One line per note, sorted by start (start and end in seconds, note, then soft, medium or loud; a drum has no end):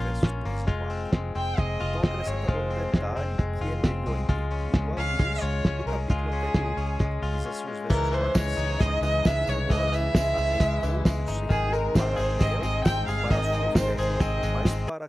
0.00 0.18 A#1 medium
0.00 2.37 F3 medium
0.00 0.44 A#3 medium
0.00 0.22 C#4 medium
0.00 0.67 F4 medium
0.00 open hi-hat medium
0.23 0.41 A#1 medium
0.23 0.73 C#4 medium
0.23 kick medium
0.23 snare loud
0.23 closed hi-hat medium
0.45 0.68 G1 medium
0.45 0.67 A#3 soft
0.45 open hi-hat medium
0.67 1.05 F1 medium
0.67 1.12 G#3 medium
0.67 1.80 F4 medium
0.67 kick medium
0.67 closed hi-hat medium
0.90 1.34 C4 medium
0.90 open hi-hat medium
1.12 1.31 F1 medium
1.12 1.57 G#3 medium
1.12 kick loud
1.12 snare medium
1.12 closed hi-hat medium
1.35 1.54 F1 medium
1.35 2.02 C4 medium
1.35 1.60 G5 medium
1.35 open hi-hat medium
1.57 1.77 F1 loud
1.57 2.26 G#3 medium
1.57 2.03 D#5 medium
1.57 kick loud
1.57 closed hi-hat medium
1.80 2.00 F1 medium
1.80 2.48 F4 medium
1.80 open hi-hat medium
2.03 2.22 F1 loud
2.03 2.69 C4 medium
2.03 2.29 D#5 medium
2.03 kick loud
2.03 snare loud
2.03 closed hi-hat medium
2.26 2.45 G1 medium
2.26 2.47 G#3 medium
2.26 2.51 C#5 medium
2.26 open hi-hat medium
2.48 2.85 F1 medium
2.48 2.92 G#3 medium
2.48 3.61 F4 medium
2.48 3.17 C5 medium
2.48 kick medium
2.48 closed hi-hat medium
2.70 3.15 C4 medium
2.70 open hi-hat medium
2.93 3.12 F1 medium
2.93 3.38 G#3 medium
2.93 kick loud
2.93 snare loud
2.93 closed hi-hat medium
3.16 3.35 F1 medium
3.16 3.82 C4 medium
3.16 open hi-hat medium
3.38 3.57 F1 loud
3.38 4.06 G#3 medium
3.38 kick loud
3.38 closed hi-hat medium
3.61 3.80 F1 medium
3.61 4.29 F4 medium
3.61 open hi-hat medium
3.84 4.03 F1 loud
3.84 4.34 C4 medium
3.84 kick medium
3.84 snare loud
3.84 closed hi-hat medium
4.06 4.25 C2 medium
4.06 4.28 G#3 soft
4.06 open hi-hat medium
4.29 4.66 C#2 medium
4.29 4.73 G#3 medium
4.29 5.41 F4 medium
4.29 kick medium
4.29 closed hi-hat medium
4.51 4.96 C#4 medium
4.51 open hi-hat soft
4.74 4.93 C#2 loud
4.74 5.19 G#3 medium
4.74 kick loud
4.74 snare loud
4.74 closed hi-hat medium
4.97 5.16 C#2 medium
4.97 5.65 C#4 medium
4.97 5.43 F5 loud
4.97 open hi-hat medium
5.19 5.38 C#2 medium
5.19 5.88 G#3 medium
5.19 kick loud
5.19 closed hi-hat medium
5.41 5.61 C#2 medium
5.41 6.09 F4 medium
5.41 5.86 C#5 medium
5.41 open hi-hat medium
5.64 5.83 C#2 medium
5.64 6.33 C#4 medium
5.64 kick medium
5.64 snare loud
5.64 closed hi-hat medium
5.86 6.05 C2 medium
5.86 6.10 G#3 medium
5.86 5.97 A#4 medium
5.86 open hi-hat medium
6.08 6.47 C#2 medium
6.08 6.55 G#3 medium
6.08 7.21 F4 medium
6.08 7.41 G#4 medium
6.08 kick medium
6.08 closed hi-hat medium
6.32 6.77 C#4 medium
6.32 open hi-hat medium
6.54 6.73 C#2 medium
6.54 7.00 G#3 medium
6.54 kick loud
6.54 snare loud
6.54 closed hi-hat medium
6.77 6.96 C#2 medium
6.77 7.45 C#4 medium
6.77 open hi-hat medium
6.99 7.19 C#2 loud
6.99 7.67 G#3 medium
6.99 kick loud
6.99 closed hi-hat medium
7.22 7.41 C#2 medium
7.22 7.95 F4 medium
7.22 open hi-hat medium
7.46 8.57 C#4 medium
7.68 8.34 G#3 soft
7.90 8.27 C#2 loud
7.90 11.47 C#3 medium
7.90 8.11 E3 medium
7.90 11.47 E3 medium
7.90 9.69 D#4 medium
7.90 8.15 A#4 medium
7.90 kick medium
7.90 crash loud
7.90 tambourine soft
8.12 9.02 E3 medium
8.12 8.37 C5 medium
8.12 hi-hat pedal medium
8.12 open hi-hat medium
8.35 8.54 C#2 loud
8.35 8.79 G#3 medium
8.35 8.82 C#5 loud
8.35 kick loud
8.35 snare loud
8.35 hi-hat pedal medium
8.35 open hi-hat medium
8.35 tambourine loud
8.57 8.76 C#2 loud
8.57 9.73 D#4 medium
8.57 hi-hat pedal medium
8.57 open hi-hat medium
8.57 tambourine soft
8.79 8.99 C#2 loud
8.79 9.25 G#3 medium
8.79 9.03 D#5 loud
8.79 kick loud
8.79 hi-hat pedal medium
8.79 open hi-hat medium
8.79 tambourine soft
9.01 9.20 C#2 medium
9.01 9.69 E3 medium
9.01 9.28 D#5 loud
9.01 hi-hat pedal medium
9.01 open hi-hat medium
9.01 tambourine medium
9.25 9.44 C#2 loud
9.25 10.14 G#3 medium
9.25 9.51 E5 loud
9.25 kick loud
9.25 snare loud
9.25 hi-hat pedal medium
9.25 open hi-hat medium
9.25 tambourine medium
9.47 9.66 C2 medium
9.47 9.72 C#5 loud
9.47 hi-hat pedal medium
9.47 open hi-hat medium
9.47 tambourine medium
9.69 10.07 C#2 loud
9.69 9.91 E3 medium
9.69 11.48 E4 medium
9.69 9.95 D#5 loud
9.69 kick medium
9.69 hi-hat pedal medium
9.69 open hi-hat medium
9.69 tambourine soft
9.92 10.82 E3 medium
9.92 11.28 E5 loud
9.92 hi-hat pedal medium
9.92 open hi-hat medium
9.92 tambourine soft
10.14 10.34 C#2 medium
10.14 10.60 G#3 medium
10.14 kick loud
10.14 snare loud
10.14 hi-hat pedal medium
10.14 open hi-hat medium
10.14 tambourine loud
10.37 10.56 C#2 medium
10.37 hi-hat pedal medium
10.37 open hi-hat medium
10.37 tambourine soft
10.60 10.78 C#2 loud
10.60 11.05 G#3 medium
10.60 kick loud
10.60 hi-hat pedal medium
10.60 open hi-hat medium
10.60 tambourine medium
10.83 11.01 C#2 medium
10.83 11.49 E3 medium
10.83 hi-hat pedal medium
10.83 open hi-hat medium
10.83 tambourine medium
11.05 11.24 C#2 loud
11.05 11.72 G#3 medium
11.05 kick loud
11.05 snare loud
11.05 hi-hat pedal medium
11.05 open hi-hat medium
11.05 tambourine medium
11.27 11.46 G1 medium
11.27 11.94 D#4 medium
11.27 hi-hat pedal medium
11.27 open hi-hat medium
11.27 tambourine medium
11.49 11.87 G#1 loud
11.49 14.90 C3 medium
11.49 13.31 D#3 medium
11.49 14.90 G#3 medium
11.49 14.90 D#4 medium
11.49 11.74 G#4 loud
11.49 kick medium
11.49 hi-hat pedal medium
11.49 open hi-hat medium
11.49 tambourine soft
11.73 12.61 G#3 medium
11.73 11.98 A#4 medium
11.73 hi-hat pedal medium
11.73 open hi-hat medium
11.73 tambourine soft
11.95 12.14 G#1 loud
11.95 12.39 C4 medium
11.95 12.40 C5 loud
11.95 kick loud
11.95 snare loud
11.95 hi-hat pedal medium
11.95 open hi-hat medium
11.95 tambourine loud
12.16 12.37 G#1 medium
12.16 13.08 G#4 medium
12.16 hi-hat pedal medium
12.16 open hi-hat medium
12.16 tambourine soft
12.40 12.59 G#1 loud
12.40 12.85 C4 medium
12.40 12.61 D#5 medium
12.40 kick loud
12.40 hi-hat pedal medium
12.40 open hi-hat medium
12.40 tambourine medium
12.62 12.81 G#1 medium
12.62 13.53 G#3 medium
12.62 12.84 D#5 loud
12.62 hi-hat pedal medium
12.62 open hi-hat medium
12.62 tambourine medium
12.85 13.04 G#1 loud
12.85 13.75 C4 medium
12.85 13.06 G5 loud
12.85 kick loud
12.85 snare loud
12.85 hi-hat pedal medium
12.85 open hi-hat medium
12.85 tambourine medium
13.07 13.26 G1 medium
13.07 13.98 G#4 medium
13.07 13.32 F5 loud
13.07 hi-hat pedal medium
13.07 open hi-hat medium
13.07 tambourine medium
13.30 13.67 G#1 loud
13.30 14.90 D#3 medium
13.30 13.76 D#5 loud
13.30 kick medium
13.30 hi-hat pedal medium
13.30 open hi-hat medium
13.30 tambourine soft
13.52 14.43 G#3 medium
13.52 hi-hat pedal medium
13.52 open hi-hat medium
13.52 tambourine soft
13.75 13.94 G#1 loud
13.75 14.19 C4 medium
13.75 13.97 C5 loud
13.75 kick loud
13.75 snare loud
13.75 hi-hat pedal medium
13.75 open hi-hat medium
13.75 tambourine loud
13.98 14.16 G#1 medium
13.98 14.88 G#4 medium
13.98 14.22 C5 medium
13.98 hi-hat pedal medium
13.98 open hi-hat medium
13.98 tambourine soft
14.20 14.39 G#1 medium
14.20 14.65 C4 medium
14.20 14.88 D#5 medium
14.20 kick loud
14.20 hi-hat pedal medium
14.20 open hi-hat medium
14.20 tambourine medium
14.43 14.61 G#1 medium
14.43 14.90 G#3 medium
14.43 hi-hat pedal medium
14.43 open hi-hat medium
14.43 tambourine medium
14.65 14.84 G#1 loud
14.65 14.90 C4 medium
14.65 kick loud
14.65 snare loud
14.65 hi-hat pedal medium
14.65 open hi-hat medium
14.65 tambourine medium